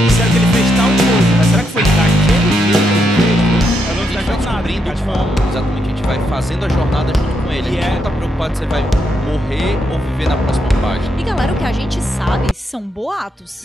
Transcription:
0.08 A#1 A#2 F3, kick, closed hi-hat
0.31 A#1 A#2 F3, closed hi-hat
0.53 C2 C3 G3 C4, closed hi-hat
0.76 closed hi-hat
0.98 snare, closed hi-hat
1.19 A#1 A#2 F3, closed hi-hat
1.43 closed hi-hat
1.85 G#1 G#2 D#3 G#3, kick, closed hi-hat
2.08 closed hi-hat
2.28 A#1 A#2 F3, kick, closed hi-hat
2.50 G#2 G#3 D#4 G#4, closed hi-hat
2.73 snare, closed hi-hat
2.95 snare, closed hi-hat
3.16 A#1 A#2 F3 A#3, snare
3.39 floor tom
3.61 C1, kick, floor tom, crash
4.27 floor tom
4.49 D#1
4.93 G1
5.15 floor tom
5.37 G#1, kick, floor tom
6.04 floor tom
6.27 C2
6.70 floor tom, mid tom
6.92 floor tom
7.15 C1, kick, floor tom
7.82 floor tom
8.04 D#1
8.48 G1
8.71 floor tom
8.92 G#1, kick, floor tom
9.60 floor tom
9.81 C2
10.26 floor tom, mid tom
10.49 floor tom
10.70 F1, kick, floor tom
11.38 floor tom
11.59 G#1
12.04 C2
12.27 floor tom

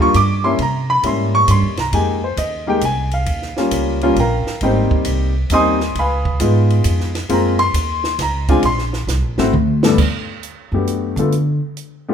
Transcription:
Already playing: F2
0.00 G3 A#3 D4 F4 C#6
0.14 G2 D6, kick, hi-hat pedal, ride
0.44 G3 A#3 C#4 E4 C6
0.59 C3 A#5, kick, ride
0.90 B5
1.03 G#2 G3 A#3 C#4 E4 C6, kick, ride
1.35 C#6
1.48 G2 C6, kick, hi-hat pedal, ride
1.62 E2
1.77 C2 A#5, snare, ride
1.92 F2 G#3 A#3 D#4 G4 G#5, kick, ride
2.24 C5
2.37 D#2 D#5, kick, hi-hat pedal, ride
2.67 G#3 A#3 D#4 G4 G5
2.81 C2 G#5, kick, hi-hat pedal, ride
3.11 F5, ride
3.26 D#2, kick, ride
3.42 snare
3.57 G3 A#3 C#4 F4, muted upright bass stroke, snare
3.71 C#2, kick, hi-hat pedal, ride
4.01 G3 A#3 C#4 F4, ride
4.16 A#1 G5 A#5, kick, ride
4.20 A#4 F5
4.47 muted upright bass stroke, snare
4.61 G#1 G3 A#3 C4 D#4 C5 D#5 G5, kick, ride
4.65 G4
4.91 muted upright bass stroke, kick
5.05 C2, kick, hi-hat pedal, ride
5.50 D#2 G3 A#3 C4 D#4 D#6, kick, hi-hat pedal, ride
5.54 D#5 G#5 C6
5.80 snare
5.95 C#2 B5, kick, ride
5.99 B4 F5 G#5
6.25 kick
6.40 G#2 G#3 B3 D#4 F4, kick, hi-hat pedal, ride
6.70 ride
6.84 F2, kick, hi-hat pedal, ride
7.00 snare
7.15 snare, ride
7.29 F#2 G#3 A#3 C4 F4 A#5, kick, ride
7.59 C6, ride
7.74 D#2, kick, hi-hat pedal, ride
8.04 snare
8.18 C#2 A#5, kick, snare, hi-hat pedal, ride
8.48 G#3 C4 D4 F4 G#5, kick, ride
8.63 A#1 C6, kick, ride
8.78 snare
8.93 snare
9.07 C2, snare, hi-hat pedal
9.22 A#1
9.38 G#1 A3 C4 E4 F#4, snare
9.52 D2, mid tom
9.83 G2 A3 B3 D4 A4, snare
9.98 kick, crash
10.43 closed hi-hat
10.72 F#2 A3 B3 D4 F#4 G4
10.87 closed hi-hat
11.16 D3 A3 B3 D4 F4 A4, closed hi-hat
11.32 closed hi-hat
11.77 closed hi-hat
12.08 A3 B3 D4 F4 G4

